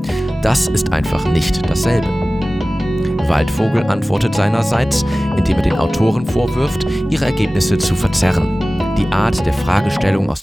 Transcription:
0.00 0.11 C#3 medium
0.00 0.11 E3 medium
0.00 0.11 G#3 medium
0.00 0.11 B3 medium
0.00 0.11 C#4 loud
0.09 0.65 F#1 loud
0.09 1.06 F#2 medium
0.09 0.27 F#4 medium
0.28 1.24 E3 medium
0.28 0.46 E4 medium
0.48 1.43 F#3 medium
0.48 0.84 F#4 medium
0.67 1.60 F#1 loud
0.67 1.64 A3 medium
0.86 1.83 C#4 medium
1.05 1.23 A4 medium
1.25 1.82 E3 medium
1.25 1.61 F#4 medium
1.45 2.01 F#3 medium
1.63 2.20 F#1 loud
1.63 2.61 F#2 loud
1.63 1.81 F#4 medium
1.83 2.79 E3 medium
1.83 2.01 E4 medium
2.02 2.98 F#3 medium
2.02 2.39 A4 medium
2.22 2.52 F#1 loud
2.22 3.19 A3 medium
2.41 3.18 C#4 loud
2.41 2.59 F#4 medium
2.51 2.60 A1 loud
2.60 3.16 F#1 loud
2.60 2.78 E4 medium
2.80 3.19 E3 medium
2.80 3.16 F#4 medium
2.99 3.19 F#3 medium
3.18 3.59 C#2 loud
3.18 4.15 C#3 medium
3.18 3.36 C#4 loud
3.38 4.33 E3 medium
3.38 3.56 B3 medium
3.57 3.76 C#3 loud
3.57 4.53 G#3 medium
3.57 3.94 C#4 medium
3.77 4.70 G#2 loud
3.77 4.73 B3 medium
3.96 4.93 C#4 loud
4.15 4.33 E4 medium
4.34 4.92 E3 medium
4.34 4.71 C#4 medium
4.54 5.11 G#3 medium
4.74 5.29 C#2 loud
4.74 5.70 C#3 loud
4.74 4.91 C#4 medium
4.93 5.88 E3 medium
4.93 5.11 B3 medium
5.12 6.08 G#3 medium
5.12 5.49 E4 medium
5.32 5.69 C#2 loud
5.32 6.28 B3 medium
5.51 5.69 C#4 medium
5.51 6.29 C#4 loud
5.70 6.07 C#3 loud
5.70 5.88 B3 medium
5.89 6.28 E3 medium
5.89 6.07 E4 medium
6.09 6.28 G#3 medium
6.28 6.84 F#1 loud
6.28 7.25 F#2 medium
6.28 6.46 F#4 medium
6.48 7.43 E3 medium
6.48 6.65 E4 medium
6.67 7.63 F#3 medium
6.67 7.03 F#4 medium
6.86 7.79 F#1 loud
6.86 7.83 A3 medium
7.06 8.03 C#4 medium
7.25 7.43 A4 medium
7.45 8.01 E3 medium
7.45 7.81 F#4 medium
7.64 8.21 F#3 medium
7.83 8.39 F#1 loud
7.83 8.80 F#2 loud
7.83 8.01 F#4 medium
8.02 8.98 E3 medium
8.02 8.20 E4 medium
8.22 9.17 F#3 medium
8.22 8.58 A4 medium
8.41 8.72 F#1 loud
8.41 9.38 A3 medium
8.60 9.38 C#4 loud
8.60 8.78 F#4 medium
8.70 8.79 A1 loud
8.80 9.36 F#1 loud
8.80 8.98 E4 medium
8.99 9.38 E3 medium
8.99 9.36 F#4 medium
9.19 9.38 F#3 medium
9.37 9.78 C#2 loud
9.37 10.31 C#3 medium
9.37 9.56 C#4 medium
9.57 10.31 E3 medium
9.57 9.75 B3 medium
9.77 9.95 C#3 loud
9.77 10.31 G#3 medium
9.77 10.13 C#4 medium
9.96 10.31 G#2 loud
9.96 10.31 B3 medium
10.15 10.31 C#4 medium

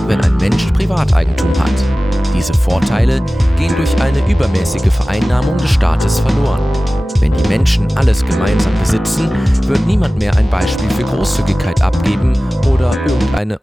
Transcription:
0.00 1.06 A3 medium
0.00 1.06 C4 medium
0.00 1.06 G4 medium
0.00 1.08 A4 medium
0.11 0.50 C2 loud
0.23 kick loud
0.23 cross-stick soft
0.23 closed hi-hat medium
0.23 shaker medium
0.40 closed hi-hat medium
0.52 1.08 A1 loud
0.52 snare loud
0.52 closed hi-hat medium
0.69 kick medium
0.81 cross-stick medium
0.81 closed hi-hat soft
0.97 closed hi-hat medium
1.09 1.52 C2 loud
1.09 5.67 D4 medium
1.09 5.67 E4 medium
1.09 5.68 B4 medium
1.09 5.68 C5 medium
1.09 kick loud
1.09 closed hi-hat medium
1.38 1.56 C4 medium
1.38 1.56 D4 medium
1.38 1.56 E4 medium
1.38 1.56 B4 loud
1.38 shaker medium
1.54 1.94 C2 loud
1.54 closed hi-hat medium
1.67 snare loud
1.67 closed hi-hat medium
1.83 closed hi-hat soft
1.96 2.39 G1 loud
2.12 cross-stick soft
2.12 closed hi-hat medium
2.25 closed hi-hat medium
2.41 cross-stick medium
2.53 kick loud
2.53 closed hi-hat medium
2.53 shaker medium
2.70 2.80 E2 loud
2.70 closed hi-hat medium
2.82 3.38 C2 loud
2.82 snare loud
2.82 closed hi-hat medium
2.99 kick loud
3.11 closed hi-hat soft
3.28 closed hi-hat medium
3.40 3.67 E2 loud
3.40 kick loud
3.40 closed hi-hat medium
3.68 3.83 E2 medium
3.68 3.95 C4 medium
3.68 3.96 D4 medium
3.68 3.96 E4 medium
3.68 3.96 B4 medium
3.68 closed hi-hat soft
3.68 shaker medium
3.85 4.25 C2 loud
3.85 closed hi-hat medium
3.98 snare loud
3.98 closed hi-hat medium
4.14 closed hi-hat soft
4.26 4.69 E2 loud
4.26 kick medium
4.43 cross-stick soft
4.43 closed hi-hat medium
4.55 snare soft
4.55 closed hi-hat medium
4.72 5.27 C2 medium
4.78 shaker medium
4.84 kick loud
4.84 cross-stick soft
4.84 closed hi-hat soft
4.90 closed hi-hat soft
4.94 closed hi-hat soft
5.01 closed hi-hat medium
5.13 closed hi-hat medium
5.22 snare loud
5.30 5.69 C2 loud
5.30 kick medium
5.42 5.60 C4 medium
5.42 5.60 D4 medium
5.42 5.60 E4 medium
5.42 5.60 C5 medium
5.42 cross-stick medium
5.42 closed hi-hat soft
5.59 closed hi-hat medium
5.70 6.14 A1 medium
5.70 10.28 A3 medium
5.70 10.28 C4 medium
5.70 7.99 G4 medium
5.70 10.28 B4 medium
5.70 kick loud
5.70 closed hi-hat medium
6.00 6.18 C4 medium
6.00 6.18 G4 medium
6.00 6.18 A4 medium
6.00 6.18 B4 medium
6.00 shaker medium
6.16 6.55 A1 loud
6.16 closed hi-hat medium
6.29 snare loud
6.29 closed hi-hat medium
6.46 closed hi-hat soft
6.57 7.00 G1 loud
6.74 cross-stick soft
6.74 closed hi-hat soft
6.87 closed hi-hat medium
7.09 shaker medium
7.15 kick loud
7.15 closed hi-hat medium
7.32 7.42 C2 loud
7.32 7.46 C4 medium
7.32 7.46 G4 medium
7.32 7.46 A4 medium
7.32 7.46 C5 medium
7.38 closed hi-hat medium
7.44 7.83 A1 loud
7.44 snare loud
7.44 closed hi-hat medium
7.61 kick loud
7.73 closed hi-hat soft
7.83 8.00 G#1 loud
7.90 closed hi-hat medium
8.01 8.29 C2 loud
8.01 10.30 F#4 medium
8.01 kick loud
8.01 closed hi-hat medium
8.30 8.45 D2 loud
8.30 8.57 C4 medium
8.30 8.57 G4 medium
8.30 8.57 A4 medium
8.30 8.57 B4 loud
8.30 shaker medium
8.47 8.86 A1 loud
8.47 closed hi-hat medium
8.59 snare loud
8.59 closed hi-hat medium
8.76 closed hi-hat soft
8.89 9.31 A1 medium
9.05 cross-stick soft
9.05 closed hi-hat soft
9.07 closed hi-hat soft
9.13 closed hi-hat soft
9.18 snare soft
9.18 closed hi-hat medium
9.23 closed hi-hat soft
9.27 closed hi-hat soft
9.34 9.73 C2 medium
9.46 kick loud
9.46 cross-stick soft
9.46 closed hi-hat medium
9.54 shaker medium
9.63 closed hi-hat soft
9.75 10.30 A1 loud
9.75 snare loud
9.75 closed hi-hat medium
9.92 kick medium
10.04 cross-stick medium
10.04 closed hi-hat soft
10.21 closed hi-hat medium
10.32 10.75 C2 loud
10.32 13.38 D4 medium
10.32 13.38 E4 medium
10.32 13.38 B4 medium
10.32 13.38 C5 medium
10.32 kick loud
10.32 closed hi-hat medium
10.61 10.79 C4 medium
10.61 10.79 D4 medium
10.61 10.79 E4 medium
10.61 10.80 B4 loud
10.61 shaker medium
10.78 11.17 C2 loud
10.78 closed hi-hat medium
10.90 snare loud
10.90 closed hi-hat medium
11.07 closed hi-hat soft
11.19 11.62 G1 loud
11.35 cross-stick soft
11.35 closed hi-hat medium
11.48 closed hi-hat medium
11.64 cross-stick medium
11.77 kick loud
11.77 closed hi-hat medium
11.77 shaker medium
11.93 12.04 E2 loud
11.93 12.08 C4 medium
11.93 12.08 D4 medium
11.93 12.08 E4 medium
11.93 12.08 C5 medium
11.93 closed hi-hat medium
12.06 12.61 C2 loud
12.06 snare loud
12.06 closed hi-hat medium
12.22 kick loud
12.35 closed hi-hat soft
12.51 closed hi-hat medium
12.63 12.90 E2 loud
12.63 kick loud
12.63 closed hi-hat medium
12.91 13.06 E2 loud
12.91 13.18 C4 medium
12.91 13.18 D4 medium
12.91 13.18 E4 medium
12.91 13.18 B4 medium
12.91 shaker medium
13.08 13.38 C2 loud
13.08 closed hi-hat medium
13.21 snare loud
13.21 closed hi-hat medium

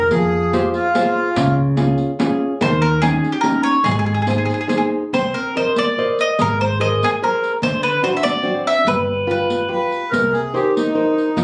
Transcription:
0.11 0.66 F2 medium
0.11 0.52 F3 medium
0.11 0.55 G#4 medium
0.11 riq soft
0.53 0.87 F4 soft
0.53 0.63 G4 medium
0.53 0.87 G#4 soft
0.53 0.87 C5 medium
0.53 riq medium
0.74 1.54 F4 medium
0.74 riq soft
0.95 1.28 F4 soft
0.95 1.29 G#4 soft
0.95 1.29 C5 soft
0.95 riq medium
1.36 1.90 C#2 loud
1.36 1.77 C#3 medium
1.36 riq medium
1.77 2.10 C#4 soft
1.77 2.11 F4 soft
1.77 2.11 G#4 medium
1.77 riq medium
1.98 riq soft
2.19 2.52 C#4 medium
2.19 2.53 F4 medium
2.19 2.53 G#4 medium
2.19 riq medium
2.61 3.15 D#2 medium
2.61 3.01 D#3 medium
2.61 2.81 C5 medium
2.61 riq medium
2.82 3.01 A#4 medium
3.02 3.36 C#4 soft
3.02 3.36 D#4 medium
3.02 3.31 G#4 medium
3.02 3.36 G5 medium
3.02 riq medium
3.24 riq soft
3.32 3.44 G4 medium
3.41 3.76 C#4 soft
3.41 3.76 D#4 soft
3.41 3.77 G4 soft
3.41 3.62 A#4 loud
3.41 riq medium
3.63 3.85 C#5 loud
3.84 4.40 G#1 medium
3.84 4.25 G#3 medium
3.84 3.90 G#4 medium
3.84 riq medium
3.91 3.98 G#4 medium
3.99 4.05 G#4 medium
4.06 4.13 G#4 soft
4.14 4.21 G#4 medium
4.22 4.29 G#4 medium
4.27 4.61 D#4 medium
4.27 4.61 G#4 medium
4.27 4.37 G#4 soft
4.27 4.62 C5 medium
4.27 riq soft
4.38 4.44 G#4 soft
4.45 4.53 G#4 soft
4.50 riq soft
4.54 4.60 G#4 soft
4.61 4.68 G#4 soft
4.68 5.03 D#4 soft
4.68 5.03 G#4 soft
4.68 4.76 G#4 soft
4.68 5.04 C5 medium
4.68 riq soft
4.78 4.85 G#4 soft
5.13 5.27 C2 medium
5.13 5.55 C4 medium
5.13 5.33 C5 medium
5.13 riq soft
5.34 5.54 A#4 medium
5.34 riq soft
5.56 5.89 A#4 soft
5.56 5.90 C5 soft
5.56 5.78 C5 medium
5.56 5.90 D#5 soft
5.56 riq soft
5.76 6.20 D5 medium
5.76 riq soft
5.98 6.31 A#4 soft
5.98 6.32 C5 soft
5.98 6.32 D#5 medium
6.19 6.39 D#5 medium
6.19 riq soft
6.39 6.93 G#1 medium
6.39 6.80 G#3 medium
6.39 6.60 A#4 medium
6.39 riq medium
6.61 6.80 C5 medium
6.61 riq soft
6.80 7.13 G#4 medium
6.80 7.14 A#4 soft
6.80 7.14 C5 medium
6.80 7.02 D#5 medium
6.80 riq soft
7.03 7.09 G#4 medium
7.03 riq soft
7.22 7.55 G#4 soft
7.22 7.55 A#4 soft
7.22 7.51 A#4 medium
7.22 7.55 C5 soft
7.44 riq soft
7.62 7.76 D2 medium
7.62 8.02 D3 medium
7.62 7.82 C5 medium
7.62 riq medium
7.83 8.03 B4 medium
7.83 riq soft
8.02 8.36 C4 soft
8.02 8.36 D4 soft
8.02 8.36 F#4 medium
8.02 8.09 C5 medium
8.02 riq soft
8.17 8.24 E5 medium
8.23 8.62 D5 loud
8.23 riq soft
8.43 8.77 C4 medium
8.43 8.77 D4 soft
8.43 8.77 F#4 medium
8.67 8.87 E5 medium
8.67 riq soft
8.85 9.41 G1 medium
8.85 9.26 G3 medium
8.85 9.26 B4 medium
8.85 riq medium
9.27 9.61 F4 soft
9.27 9.62 G4 soft
9.27 9.62 B4 soft
9.27 9.69 B4 medium
9.27 riq soft
9.50 riq soft
9.68 10.03 F4 soft
9.68 10.04 G4 soft
9.68 10.04 B4 soft
9.68 10.10 B4 medium
9.92 riq soft
10.10 10.27 C2 medium
10.10 10.53 C3 medium
10.10 10.34 A#4 medium
10.10 riq soft
10.32 10.55 G#4 medium
10.32 riq soft
10.54 10.88 D#4 soft
10.54 10.75 G4 medium
10.54 10.88 A#4 soft
10.54 10.88 C5 soft
10.54 riq soft
10.75 11.44 D#4 medium
10.75 riq soft
10.95 11.29 D#4 soft
10.95 11.29 A#4 soft
10.95 11.29 C5 soft
11.18 riq soft
11.37 11.44 F2 medium
11.37 11.44 F3 medium
11.37 riq medium

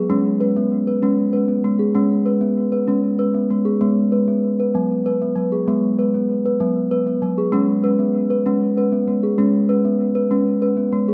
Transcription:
0.10 0.86 G#3 medium
0.10 0.41 C#4 medium
0.41 0.56 B4 medium
0.56 0.87 B3 medium
0.87 1.03 B4 medium
1.02 1.53 G#3 medium
1.02 1.34 C#4 medium
1.33 1.49 B4 medium
1.48 1.80 B3 medium
1.64 1.90 G#3 medium
1.79 1.95 G#4 medium
1.94 2.71 G#3 medium
1.94 2.26 C#4 medium
2.26 2.42 B4 medium
2.41 2.73 B3 medium
2.72 2.88 B4 medium
2.88 3.39 G#3 medium
2.88 3.19 C#4 medium
3.19 3.35 B4 medium
3.34 3.66 B3 medium
3.51 3.76 G#3 medium
3.65 3.81 G#4 medium
3.81 4.57 G#3 medium
3.81 4.12 B3 medium
4.12 4.28 B4 medium
4.28 4.59 B3 medium
4.60 4.75 B4 medium
4.75 5.25 F#3 medium
4.75 5.06 B3 medium
5.06 5.21 B4 medium
5.22 5.52 B3 medium
5.36 5.61 F#3 medium
5.52 5.68 G#4 medium
5.68 6.43 G#3 medium
5.68 5.99 B3 medium
5.99 6.14 B4 medium
6.14 6.45 B3 medium
6.46 6.61 B4 medium
6.60 7.11 F#3 medium
6.60 6.91 B3 medium
6.91 7.07 B4 medium
7.07 7.38 B3 medium
7.22 7.48 F#3 medium
7.38 7.53 G#4 medium
7.52 8.28 G#3 medium
7.52 7.84 C#4 medium
7.84 7.99 B4 medium
7.99 8.30 B3 medium
8.30 8.46 B4 medium
8.46 8.97 G#3 medium
8.46 8.77 C#4 medium
8.77 8.93 B4 medium
8.93 9.23 B3 medium
9.08 9.33 G#3 medium
9.23 9.39 G#4 medium
9.38 10.14 G#3 medium
9.38 9.70 C#4 medium
9.69 9.85 B4 medium
9.85 10.16 B3 medium
10.15 10.31 B4 medium
10.31 10.82 G#3 medium
10.31 10.62 C#4 medium
10.62 10.78 B4 medium
10.77 11.08 B3 medium
10.92 11.13 G#3 medium
11.08 11.13 G#4 medium

